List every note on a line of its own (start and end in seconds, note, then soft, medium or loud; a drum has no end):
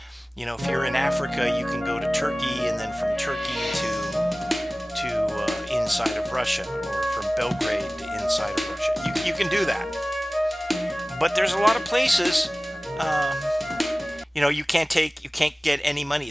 0.58 3.67 C#3 medium
0.58 3.69 F3 medium
0.64 3.71 A#3 medium
0.64 3.70 C#4 medium
0.64 3.71 F4 medium
0.64 3.71 A#4 medium
0.64 3.71 C#5 medium
0.64 1.00 C#5 loud
0.69 3.72 A#4 medium
1.02 1.21 D#5 medium
1.22 1.40 F5 medium
1.41 1.59 D#5 medium
1.61 1.79 C#5 medium
1.80 1.98 F5 medium
2.00 2.18 D#5 medium
2.19 2.55 C#5 loud
2.57 2.76 D#5 medium
2.77 2.95 F5 medium
2.96 3.14 D#5 medium
2.96 reverse cymbal medium
3.15 3.52 C#5 medium
3.54 3.72 A#4 medium
3.73 4.14 A#1 loud
3.73 4.10 C#5 loud
3.73 closed hi-hat medium
3.73 crash loud
3.73 impact medium
3.83 closed hi-hat medium
3.93 closed hi-hat medium
4.03 closed hi-hat medium
4.12 4.31 F3 loud
4.12 4.30 D#5 medium
4.12 closed hi-hat medium
4.32 4.41 A#1 loud
4.32 4.50 F5 medium
4.32 closed hi-hat medium
4.41 4.62 A#1 loud
4.41 closed hi-hat soft
4.51 4.69 D#5 medium
4.51 snare loud
4.51 closed hi-hat medium
4.61 4.70 F2 loud
4.61 closed hi-hat medium
4.70 5.26 A#1 loud
4.70 4.89 C#5 medium
4.70 closed hi-hat medium
4.80 closed hi-hat medium
4.90 5.08 F5 medium
4.90 closed hi-hat medium
5.09 5.27 D#5 medium
5.09 closed hi-hat medium
5.28 5.66 A#1 loud
5.28 5.65 C#5 medium
5.28 closed hi-hat medium
5.38 closed hi-hat medium
5.48 snare medium
5.48 closed hi-hat medium
5.58 closed hi-hat medium
5.67 5.85 D#5 medium
5.67 closed hi-hat medium
5.86 6.05 A#1 loud
5.86 6.05 F5 medium
5.86 open hi-hat medium
5.96 closed hi-hat soft
6.06 6.24 D#5 medium
6.06 snare loud
6.06 closed hi-hat medium
6.15 closed hi-hat medium
6.25 6.65 A#1 loud
6.25 6.62 C#5 medium
6.25 closed hi-hat medium
6.35 closed hi-hat medium
6.44 closed hi-hat medium
6.64 6.75 C#3 loud
6.64 6.82 A#4 medium
6.64 closed hi-hat medium
6.74 6.83 A#1 loud
6.83 7.20 D#1 loud
6.83 7.20 C#5 loud
6.83 closed hi-hat medium
6.93 closed hi-hat medium
7.03 closed hi-hat medium
7.12 closed hi-hat medium
7.22 7.40 D#5 medium
7.22 closed hi-hat medium
7.41 7.60 D#1 loud
7.41 7.59 F5 medium
7.41 closed hi-hat medium
7.51 kick loud
7.51 closed hi-hat soft
7.60 7.78 D#5 medium
7.60 snare loud
7.60 closed hi-hat medium
7.70 closed hi-hat soft
7.80 8.36 D#2 loud
7.80 7.98 C#5 medium
7.80 closed hi-hat medium
7.90 closed hi-hat medium
7.99 8.18 F5 medium
7.99 closed hi-hat medium
8.19 8.37 D#5 medium
8.19 closed hi-hat medium
8.37 8.59 D#1 loud
8.37 8.74 C#5 loud
8.37 closed hi-hat medium
8.48 closed hi-hat medium
8.57 8.76 C#1 loud
8.57 snare medium
8.57 closed hi-hat medium
8.67 closed hi-hat medium
8.77 8.95 D#5 loud
8.77 closed hi-hat medium
8.96 9.27 D#2 loud
8.96 9.15 F5 medium
8.96 open hi-hat medium
9.06 kick loud
9.06 closed hi-hat soft
9.16 9.34 D#5 medium
9.16 snare loud
9.16 closed hi-hat medium
9.25 9.34 C#1 loud
9.25 closed hi-hat soft
9.35 9.53 D#1 loud
9.35 9.71 C#5 medium
9.35 closed hi-hat medium
9.44 closed hi-hat medium
9.54 9.85 A#1 loud
9.54 closed hi-hat medium
9.59 closed hi-hat medium
9.64 closed hi-hat medium
9.69 closed hi-hat medium
9.73 9.92 A#4 medium
9.73 closed hi-hat medium
9.83 9.93 D#2 loud
9.93 10.29 C#5 loud
9.93 closed hi-hat medium
10.02 closed hi-hat medium
10.12 closed hi-hat medium
10.22 closed hi-hat medium
10.32 10.50 D#5 medium
10.32 closed hi-hat medium
10.51 10.69 F5 medium
10.51 closed hi-hat medium
10.61 closed hi-hat soft
10.70 10.89 F3 loud
10.70 10.89 D#5 medium
10.70 snare loud
10.70 closed hi-hat medium
10.80 closed hi-hat medium
10.90 11.45 A#1 loud
10.90 11.08 C#5 medium
10.90 closed hi-hat medium
10.99 closed hi-hat medium
11.09 11.27 F5 medium
11.09 closed hi-hat medium
11.28 11.46 D#5 medium
11.28 closed hi-hat medium
11.48 11.85 A#1 loud
11.48 11.84 C#5 medium
11.48 closed hi-hat medium
11.57 closed hi-hat medium
11.67 snare medium
11.67 closed hi-hat medium
11.77 closed hi-hat medium
11.87 12.05 D#5 medium
11.87 closed hi-hat medium
12.06 12.24 A#1 loud
12.06 12.24 F5 medium
12.06 open hi-hat medium
12.15 closed hi-hat soft
12.25 12.44 D#5 medium
12.25 snare loud
12.25 closed hi-hat medium
12.35 closed hi-hat medium
12.45 12.85 A#1 loud
12.45 12.81 C#5 medium
12.45 closed hi-hat medium
12.54 closed hi-hat medium
12.64 closed hi-hat medium
12.83 12.94 C#3 loud
12.83 13.02 A#4 medium
12.83 closed hi-hat medium
12.93 13.02 A#1 loud
13.03 13.40 D#1 loud
13.03 13.39 C#5 loud
13.03 closed hi-hat medium
13.12 closed hi-hat medium
13.22 closed hi-hat medium
13.32 closed hi-hat medium
13.41 13.59 D#5 medium
13.41 closed hi-hat medium
13.61 13.70 D#1 loud
13.61 13.79 F5 medium
13.61 closed hi-hat medium
13.70 13.98 D#2 loud
13.70 closed hi-hat soft
13.79 13.98 D#5 medium
13.79 snare loud
13.79 closed hi-hat medium
13.90 closed hi-hat medium
13.99 14.24 D#2 loud
13.99 14.18 C#5 medium
13.99 closed hi-hat medium
14.09 closed hi-hat medium
14.19 14.24 F5 medium
14.19 closed hi-hat medium